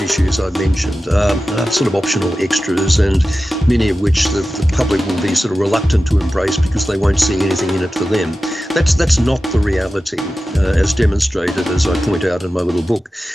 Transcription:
0.10 snare, closed hi-hat
0.18 kick, closed hi-hat
0.28 snare
0.37 closed hi-hat
0.55 snare, closed hi-hat
0.65 kick
0.74 closed hi-hat
0.84 snare
0.92 open hi-hat
1.03 closed hi-hat
1.11 kick, closed hi-hat
1.21 snare
1.29 snare, closed hi-hat
1.48 snare, closed hi-hat
1.58 snare, closed hi-hat
1.67 snare, closed hi-hat
1.77 snare, closed hi-hat
1.85 snare, closed hi-hat
2.03 snare, closed hi-hat
2.14 snare
2.22 snare, closed hi-hat
2.32 snare
2.40 closed hi-hat
2.51 snare, closed hi-hat
2.59 snare
2.69 closed hi-hat
2.77 snare, closed hi-hat
2.88 kick
2.96 kick, closed hi-hat
3.14 kick, closed hi-hat
3.25 snare
3.33 closed hi-hat
3.51 snare, closed hi-hat
3.61 kick
3.70 closed hi-hat
3.80 snare
3.88 open hi-hat
3.98 closed hi-hat
4.07 kick, closed hi-hat
4.17 snare
4.25 snare, closed hi-hat
4.44 snare, closed hi-hat
4.54 snare
4.62 kick, closed hi-hat
4.72 snare
4.81 snare, closed hi-hat
4.91 snare, closed hi-hat
4.99 snare, closed hi-hat
5.09 snare, closed hi-hat
5.18 snare, closed hi-hat
5.28 snare, closed hi-hat
5.37 closed hi-hat
5.55 closed hi-hat
5.65 snare
5.74 snare, closed hi-hat
5.84 kick
5.92 kick, closed hi-hat
6.11 kick, closed hi-hat
6.21 snare
6.29 closed hi-hat
6.48 snare, closed hi-hat
6.58 kick
6.66 closed hi-hat
6.76 snare
6.85 open hi-hat
6.95 closed hi-hat
7.03 kick, closed hi-hat
7.14 snare
7.22 snare, closed hi-hat
7.40 snare, closed hi-hat
7.51 snare, closed hi-hat
7.59 snare, closed hi-hat
7.69 snare, closed hi-hat
7.78 snare, closed hi-hat
7.96 snare, closed hi-hat
8.06 snare
8.14 snare, closed hi-hat
8.25 snare
8.33 closed hi-hat
8.43 snare, closed hi-hat
8.52 snare
8.62 closed hi-hat
8.70 snare, closed hi-hat
8.80 kick
8.89 kick, closed hi-hat
9.07 kick, closed hi-hat
9.17 snare
9.26 closed hi-hat
9.44 snare, closed hi-hat
9.54 kick
9.63 closed hi-hat
9.73 snare
9.81 open hi-hat
9.91 closed hi-hat
10.18 snare, closed hi-hat
10.37 snare, closed hi-hat
10.47 snare
10.55 kick, closed hi-hat
10.65 snare
10.74 kick, closed hi-hat
10.84 snare
10.92 closed hi-hat
11.02 kick, closed hi-hat
11.21 closed hi-hat
11.48 snare, closed hi-hat
11.58 snare, closed hi-hat
11.66 snare, closed hi-hat
11.76 kick
11.85 snare, closed hi-hat
11.95 snare, closed hi-hat
12.03 closed hi-hat
12.14 snare
12.22 closed hi-hat
12.40 closed hi-hat
12.59 closed hi-hat
12.69 snare
12.78 open hi-hat
12.88 closed hi-hat
12.96 closed hi-hat

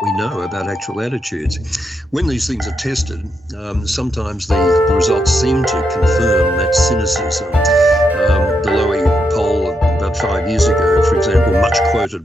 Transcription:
0.06 A5
0.15 A5
0.31 E5 G5
0.39 G5
0.45 G5
0.53 G5
0.60 G5
0.68 G5
0.75 G5
0.82 G5
0.90 G5
1.45 bombo low
2.21 bombo low
2.60 bombo rim, bombo low
2.98 bombo low
3.74 bombo low
4.11 bombo low
4.50 A4 A#4 C5 F5, bombo low
4.55 A4
4.88 A4 C5 F5, bombo low
5.07 G4 C5 F5
5.26 A4 C5 F5, bombo low
5.64 A4 C5 F5, bombo rim
5.83 C5 F5
6.02 A4 B4 C5 F5, bombo low
6.16 C5
6.39 A4 C5 F5, bombo low
6.58 C5 F5
6.77 A4 C5 F5, bombo low
7.15 A4 C5 F5, bombo rim
7.35 C5 F5
7.53 A4 D5 F5, bombo low
7.91 A4 D5 F5, bombo low
8.10 C5 D5 F5
8.28 A4 D5 F5, bombo low
8.49 A4
8.68 G4 A4 D5 F5, bombo rim
8.87 A4 D5 F5
9.05 A4 D5 F5, bombo low
9.43 A4 D5 F5
9.62 D5 F5
9.81 A4 D5 F5, bombo low
10.20 A4 D5 F5, bombo rim
10.39 D5 F5
10.57 A4 A#4 D5 F5, bombo low
10.96 A#4 D5 F5, bombo low
11.15 G4 A4 D5 F5
11.34 A#4 D5 F5, bombo low
11.52 D5 F5
11.71 A#4 D5 F5 G5, bombo rim
11.91 D5 F5

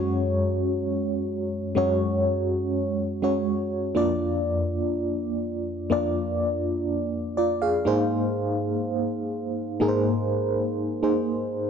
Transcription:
Already playing: F#2 G#3 C#4 F#4 C#5
1.75 F#2 G#3 C#4 F#4 C#5
3.22 G#3 C#4 F#4 C#5
3.95 F2 A#3 D4 F4 D5
5.90 F2 A#3 D4 F4 D5
7.37 F4 D5
7.62 G#4 F5
7.85 G#2 A#3 D#4 G#4 C5
9.80 G#2 A#3 D#4 G#4 A#4
9.88 C5
11.03 A#3 D#4 G#4 C5

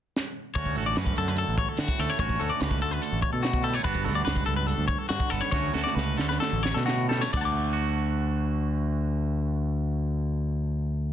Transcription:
0.16 snare
0.55 D2 A3 C#4 F#4 C#5, kick, closed hi-hat
0.66 kick
0.76 A1 F#4 A4, closed hi-hat
0.86 D5
0.96 F#2 B4, snare, closed hi-hat
1.06 kick
1.16 F#2 D3 A4, closed hi-hat
1.28 B4, snare
1.37 A4, closed hi-hat
1.48 A1
1.57 C#5, kick, closed hi-hat
1.69 A4
1.77 A2 D3 F#4, snare, closed hi-hat
1.88 kick
1.98 D2 A3 A4, snare, open hi-hat
2.09 C#5, snare
2.18 A1 D2 A3 C#4 F#4 C#5, kick, closed hi-hat
2.29 kick
2.39 D2 F#4 A4, closed hi-hat
2.50 D5
2.60 C#2 B4, snare, closed hi-hat
2.71 kick
2.81 D2 D3 A4, closed hi-hat
2.91 B4
3.02 A4, closed hi-hat
3.12 A1
3.22 C#5, kick, closed hi-hat
3.33 B2 A4
3.43 A2 F#4, snare, closed hi-hat
3.53 kick
3.64 G3 A4, open hi-hat
3.73 A3 C#5
3.83 G1 G2 B3 D4 F#4 B4, kick, closed hi-hat
3.95 kick
4.05 D2 F#4 A4, closed hi-hat
4.15 D5
4.25 C#2 B4, snare, closed hi-hat
4.36 kick
4.46 C#2 A4, closed hi-hat
4.56 B4
4.67 A4, closed hi-hat
4.78 D2
4.88 C#5, kick, closed hi-hat
4.98 A4
5.09 G2 D3 F#4, snare, closed hi-hat
5.20 kick
5.30 G1 B3 A4, open hi-hat
5.41 C#5, snare
5.51 D2 A3 C#4 F#4 C#5, kick, snare
5.74 D2 F#4 A4, snare
5.84 D5, snare
5.95 C#2 B4, snare
6.17 D2 D3 A4, snare
6.29 B4, snare
6.40 A4, snare
6.53 A1
6.63 C#5, snare
6.74 B2 A4, snare
6.86 A2 F#4, snare
7.09 G3 A4, snare
7.21 A3 C#5, snare
7.33 D2 D5, kick, crash
7.37 F#5
7.41 D3 A5
7.45 D6
7.52 A3
7.73 F#4

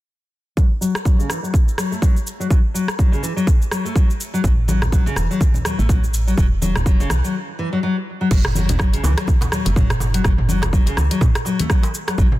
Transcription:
0.57 F#3, kick, shaker
0.81 F#3, shaker
0.95 cross-stick, shaker
1.05 F#3, kick, shaker
1.19 C#3, shaker
1.29 E3, cross-stick, shaker
1.43 F#3, shaker
1.54 kick, shaker
1.68 shaker
1.78 F#3, cross-stick, shaker
1.92 A3, shaker
2.02 F#3, kick, shaker
2.17 shaker
2.27 shaker
2.40 F#3, shaker
2.50 F#3, kick, shaker
2.74 F#3, shaker
2.88 cross-stick, shaker
2.98 F#3, kick, shaker
3.12 C#3, shaker
3.23 E3, shaker
3.36 F#3, shaker
3.47 kick, shaker
3.62 shaker
3.71 F#3, cross-stick, shaker
3.85 A3, shaker
3.95 F#3, kick, shaker
4.10 shaker
4.20 shaker
4.34 F#3, shaker
4.44 A1 F#3, kick, low conga, shaker
4.68 F#3, high conga, shaker
4.82 cross-stick, high conga, low conga, shaker
4.92 F#3, kick, shaker
5.06 C#3, shaker
5.16 E1 E3, cross-stick, high conga, shaker
5.31 F#3, shaker
5.41 kick, high conga, shaker
5.54 low conga, shaker
5.65 F#3, cross-stick, high conga, shaker
5.79 A1 A3, shaker
5.89 F#3, kick, low conga, shaker
6.04 shaker
6.14 shaker
6.27 F#3, shaker
6.37 E1 F#3, kick, low conga, shaker
6.62 F#3, high conga, shaker
6.75 cross-stick, high conga, low conga, shaker
6.86 F#3, kick, shaker
7.00 C#3, shaker
7.10 B1 E3, cross-stick, high conga, shaker
7.24 F#3, shaker
7.59 E3
7.73 F#3
7.83 F#3
8.21 F#3
8.31 F#1 F#3, kick, crash, low conga, shaker
8.45 cross-stick, mid tom, darbuka tek
8.55 F#3, high conga, shaker
8.69 closed hi-hat, high conga, low conga, shaker
8.79 F#3, kick, cross-stick, darbuka tek, shaker
8.93 C#3, closed hi-hat, shaker
9.04 C#2 E3, darbuka ka, darbuka tek, high conga, shaker
9.18 F#3, cross-stick, closed hi-hat, shaker
9.27 kick, high conga, shaker
9.41 closed hi-hat, darbuka ka, darbuka tek, low conga, shaker
9.52 F#3, cross-stick, high conga, shaker
9.65 F#1 A3, closed hi-hat, darbuka tek, shaker
9.76 F#3, kick, mid tom, low conga, shaker
9.90 cross-stick, closed hi-hat, darbuka dum, shaker
10.00 mid tom, darbuka tek, shaker
10.14 F#3, closed hi-hat, shaker
10.24 F#1 F#3, kick, cross-stick, darbuka tek, low conga, shaker
10.38 mid tom
10.49 F#3, high conga, shaker
10.62 cross-stick, closed hi-hat, darbuka tek, high conga, low conga, shaker
10.73 F#3, kick, shaker
10.86 C#3, closed hi-hat, darbuka tek, shaker
10.97 C#2 E3, cross-stick, darbuka ka, high conga, shaker
11.11 F#3, closed hi-hat, shaker
11.21 kick, mid tom, darbuka tek, darbuka dum, shaker
11.35 cross-stick, closed hi-hat, shaker
11.45 F#3, darbuka tek, shaker
11.59 A3, closed hi-hat, high conga, shaker
11.70 F#3, kick, cross-stick, shaker
11.83 closed hi-hat, darbuka ka, darbuka tek, shaker
11.94 shaker
12.08 F#3, cross-stick, closed hi-hat, darbuka tek, shaker
12.18 A1 F#3, kick, low conga, shaker
12.32 mid tom

